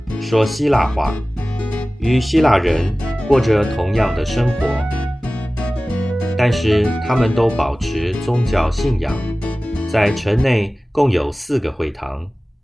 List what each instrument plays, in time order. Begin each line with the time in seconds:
0.07 upright bass A1, steel-string acoustic guitar C#3 E3 A3 C#4 G#4
0.30 steel-string acoustic guitar A3 C#4 G#4
0.42 steel-string acoustic guitar C#3 E3 A3 C#4 G#4
0.72 upright bass B1, steel-string acoustic guitar C#3 E3 A3 C#4 G#4
1.04 upright bass A1, steel-string acoustic guitar C#3 E3 A3 C#4 G#4
1.36 upright bass G#1, steel-string acoustic guitar D3 F#3 B3 F#4 G#4
1.59 steel-string acoustic guitar B3 F#4 G#4
1.71 steel-string acoustic guitar D3 F#3 B3 F#4 G#4
2.02 upright bass C#2, steel-string acoustic guitar C#3 G#3 B3 F4 G#4
2.36 steel-string acoustic guitar C#3 G#3 B3 F4 G#4
2.66 upright bass F#1, steel-string acoustic guitar C#3 E3 A3 C#4 F#4
2.99 steel-string acoustic guitar C#3 E3 A3 C#4 F#4, clarinet E5
3.18 steel-string acoustic guitar A3 C#4 F#4, clarinet D5
3.30 upright bass C#2, steel-string acoustic guitar C#3 E3 A3 C#4 F#4, clarinet C#5
3.53 clarinet C#5
3.63 steel-string acoustic guitar C#3 E3 A3 C#4 F#4
3.95 upright bass F#1, steel-string acoustic guitar C#3 E3 A#3 C#4 F#4, clarinet E5
4.18 clarinet D5
4.27 steel-string acoustic guitar C#3 E3 A#3 C#4 F#4, clarinet C#5
4.47 steel-string acoustic guitar A#3 C#4 F#4
4.58 upright bass C#2, steel-string acoustic guitar C#3 E3 A#3 C#4 F#4, clarinet E5
4.80 clarinet F#5
4.91 steel-string acoustic guitar C#3 E3 A#3 C#4 F#4
5.23 upright bass B1, steel-string acoustic guitar B2 F#3 A#3 D#4 F#4
5.57 steel-string acoustic guitar B2 F#3 A#3 D#4 F#4, clarinet D#5
5.76 steel-string acoustic guitar A#3 D#4 F#4, clarinet C#5
5.87 upright bass F#2, steel-string acoustic guitar B2 F#3 A#3 D#4 F#4, clarinet B4
6.09 clarinet B4
6.20 steel-string acoustic guitar B2 F#3 A#3 D#4 F#4
6.52 upright bass E2, steel-string acoustic guitar E3 B3 D4 G#4, clarinet D5
6.71 clarinet E5
6.84 steel-string acoustic guitar E3 B3 D4 G#4, clarinet F#5
7.05 steel-string acoustic guitar B3 D4 G#4
7.16 upright bass B1, steel-string acoustic guitar E3 B3 D4 G#4, clarinet E5
7.35 clarinet D5
7.49 steel-string acoustic guitar E3 B3 D4 G#4
7.81 upright bass A1, steel-string acoustic guitar C#3 E3 A3 C#4 G#4
8.13 steel-string acoustic guitar C#3 E3 A3 C#4 G#4
8.34 steel-string acoustic guitar A3 C#4 G#4
8.45 upright bass E1, steel-string acoustic guitar C#3 E3 A3 C#4 G#4
8.77 steel-string acoustic guitar C#3 E3 A3 C#4 G#4
9.08 upright bass A1, steel-string acoustic guitar E3 G3 C#4 E4 A4
9.42 steel-string acoustic guitar E3 G3 C#4 E4 A4
9.62 steel-string acoustic guitar C#4 E4 A4
9.73 upright bass E2, steel-string acoustic guitar E3 G3 C#4 E4 A4
10.06 steel-string acoustic guitar E3 G3 C#4 E4 A4
10.37 upright bass D2, steel-string acoustic guitar D3 F#3 A3 C#4 F#4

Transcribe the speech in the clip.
说希腊话，与希腊人过着同样的生活。但是他们都保持宗教信仰。在城内共有四个会堂，